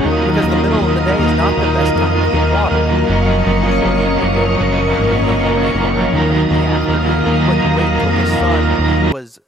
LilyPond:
<<
  \new Staff \with { instrumentName = "String machine" } { \time 4/4 \key dis \minor \tempo 4 = 79 << { <ais' dis'''>1 | <ais' cis'''>1 | <ais' dis'''>1 | } \\ { <dis'' eis''>1~ | <dis'' eis''>1 | <eis'' ais''>1 | } >> }
  \new Staff \with { instrumentName = "Overdriven electric guitar" } { \time 4/4 \key dis \minor <dis fis dis' eis' ais'>4. <dis' eis' ais'>8 <dis' eis' ais'>4 <fis dis' eis' ais'>4 | <fis cis' eis' ais'>2 <fis cis' eis' ais'>4 <fis cis' eis' ais'>4 | <dis fis dis' eis' ais'>4. <dis' eis' ais'>8 <dis' eis' ais'>4 <fis dis' eis' ais'>4 | }
  \new Staff \with { instrumentName = "Clean electric guitar" } { \time 4/4 \key dis \minor dis16 fis16 ais16 eis'16 ais16 eis'16 ais16 fis16 dis8 ais16 eis'16 ais16 eis'16 ais16 fis16 | fis,16 eis16 ais16 cis'16 ais16 cis'16 ais16 eis16 fis,16 eis16 ais16 cis'16 ais16 cis'16 ais16 eis16 | dis16 fis16 ais16 eis'16 ais16 eis'16 ais16 fis16 dis8 ais16 eis'16 ais16 eis'16 ais16 fis16 | }
  \new Staff \with { instrumentName = "Analog synth bass" } { \clef bass \time 4/4 \key dis \minor dis,8 dis,8 dis,8 dis,8 dis,8 eis,8 dis,8 dis,8 | fis,,8 fis,,8 fis,,8 fis,,8 fis,,8 gis,,8 fis,,8 fis,,8 | dis,8 dis,8 dis,8 dis,8 dis,8 eis,8 dis,8 dis,8 | }
>>